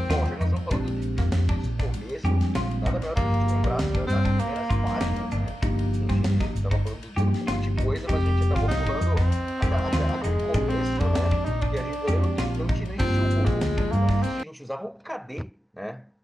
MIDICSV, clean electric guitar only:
0, 0, Header, 1, 2, 480
1, 0, Start_track
1, 0, Tempo, 614754
1, 557, Time_signature, 4, 2, 24, 8
1, 11269, End_track
2, 0, Start_track
2, 0, Title_t, "Clean electric guitar"
2, 0, Program_c, 0, 27
2, 76, Note_on_c, 0, 65, 75
2, 249, Note_off_c, 0, 65, 0
2, 320, Note_on_c, 0, 63, 63
2, 492, Note_off_c, 0, 63, 0
2, 561, Note_on_c, 0, 62, 75
2, 732, Note_off_c, 0, 62, 0
2, 926, Note_on_c, 0, 58, 65
2, 1098, Note_off_c, 0, 58, 0
2, 1164, Note_on_c, 0, 62, 61
2, 1336, Note_off_c, 0, 62, 0
2, 1402, Note_on_c, 0, 62, 65
2, 1575, Note_off_c, 0, 62, 0
2, 1754, Note_on_c, 0, 67, 67
2, 1928, Note_off_c, 0, 67, 0
2, 1996, Note_on_c, 0, 65, 74
2, 2169, Note_off_c, 0, 65, 0
2, 2237, Note_on_c, 0, 63, 65
2, 2410, Note_off_c, 0, 63, 0
2, 2477, Note_on_c, 0, 62, 72
2, 2650, Note_off_c, 0, 62, 0
2, 2845, Note_on_c, 0, 58, 62
2, 3016, Note_off_c, 0, 58, 0
2, 3081, Note_on_c, 0, 62, 59
2, 3254, Note_off_c, 0, 62, 0
2, 3317, Note_on_c, 0, 62, 72
2, 3491, Note_off_c, 0, 62, 0
2, 3666, Note_on_c, 0, 65, 65
2, 3842, Note_off_c, 0, 65, 0
2, 3912, Note_on_c, 0, 63, 74
2, 4085, Note_off_c, 0, 63, 0
2, 4153, Note_on_c, 0, 62, 58
2, 4326, Note_off_c, 0, 62, 0
2, 4391, Note_on_c, 0, 63, 82
2, 4565, Note_off_c, 0, 63, 0
2, 4755, Note_on_c, 0, 60, 64
2, 4930, Note_off_c, 0, 60, 0
2, 5001, Note_on_c, 0, 63, 60
2, 5173, Note_off_c, 0, 63, 0
2, 5241, Note_on_c, 0, 63, 73
2, 5413, Note_off_c, 0, 63, 0
2, 5594, Note_on_c, 0, 67, 69
2, 5766, Note_off_c, 0, 67, 0
2, 5835, Note_on_c, 0, 65, 75
2, 6006, Note_off_c, 0, 65, 0
2, 6071, Note_on_c, 0, 63, 62
2, 6244, Note_off_c, 0, 63, 0
2, 6317, Note_on_c, 0, 63, 76
2, 6488, Note_off_c, 0, 63, 0
2, 6681, Note_on_c, 0, 60, 59
2, 6852, Note_off_c, 0, 60, 0
2, 6925, Note_on_c, 0, 63, 59
2, 7095, Note_off_c, 0, 63, 0
2, 7160, Note_on_c, 0, 63, 64
2, 7331, Note_off_c, 0, 63, 0
2, 7514, Note_on_c, 0, 67, 63
2, 7685, Note_off_c, 0, 67, 0
2, 7757, Note_on_c, 0, 65, 68
2, 7928, Note_off_c, 0, 65, 0
2, 7997, Note_on_c, 0, 63, 59
2, 8167, Note_off_c, 0, 63, 0
2, 8235, Note_on_c, 0, 62, 71
2, 8406, Note_off_c, 0, 62, 0
2, 8599, Note_on_c, 0, 58, 66
2, 8771, Note_off_c, 0, 58, 0
2, 8840, Note_on_c, 0, 62, 60
2, 9012, Note_off_c, 0, 62, 0
2, 9078, Note_on_c, 0, 62, 67
2, 9250, Note_off_c, 0, 62, 0
2, 9428, Note_on_c, 0, 67, 66
2, 9602, Note_off_c, 0, 67, 0
2, 9671, Note_on_c, 0, 65, 80
2, 9844, Note_off_c, 0, 65, 0
2, 9908, Note_on_c, 0, 63, 72
2, 10082, Note_off_c, 0, 63, 0
2, 10146, Note_on_c, 0, 62, 78
2, 10321, Note_off_c, 0, 62, 0
2, 10512, Note_on_c, 0, 58, 63
2, 10687, Note_off_c, 0, 58, 0
2, 10756, Note_on_c, 0, 62, 62
2, 10929, Note_off_c, 0, 62, 0
2, 11001, Note_on_c, 0, 62, 70
2, 11173, Note_off_c, 0, 62, 0
2, 11269, End_track
0, 0, End_of_file